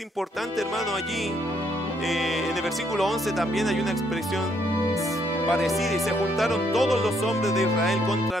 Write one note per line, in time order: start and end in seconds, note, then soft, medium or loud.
0.34 2.64 E2 soft
0.34 0.71 E4 soft
0.34 1.09 G4 soft
0.34 1.09 B4 soft
0.74 1.13 F#5 soft
1.13 1.91 G3 soft
1.13 1.91 D4 soft
1.13 1.51 E4 soft
1.13 1.89 B4 soft
1.51 1.90 F#4 soft
1.89 2.30 C4 soft
1.89 3.46 E4 soft
1.89 2.68 G4 soft
1.89 2.68 C5 soft
2.29 2.67 D4 soft
2.68 4.22 D2 soft
2.68 3.44 D4 soft
2.68 3.07 B4 soft
3.07 3.44 A4 soft
3.45 3.84 C4 soft
3.45 4.23 F#4 soft
3.45 4.21 A4 soft
3.84 4.23 B3 soft
4.22 4.97 F#2 soft
4.22 4.98 A3 soft
4.22 4.97 D4 soft
4.22 4.60 A4 soft
4.22 7.23 D5 soft
4.61 5.71 B4 soft
4.98 6.47 E2 soft
4.98 5.35 D4 soft
4.98 5.73 E4 soft
5.36 5.73 C4 soft
5.72 6.47 B3 soft
5.72 6.10 G4 soft
5.72 6.46 G4 soft
6.10 6.46 A4 soft
6.47 7.22 G2 soft
6.47 6.85 E4 soft
6.47 7.21 G4 soft
6.47 7.22 B4 soft
6.85 7.23 D4 soft
7.21 8.30 A2 soft
7.21 7.98 C4 soft
7.21 7.99 E4 soft
7.21 7.98 C5 soft
7.60 7.98 A4 soft
7.99 8.30 E4 soft
7.99 8.30 A4 soft
7.99 8.30 C5 soft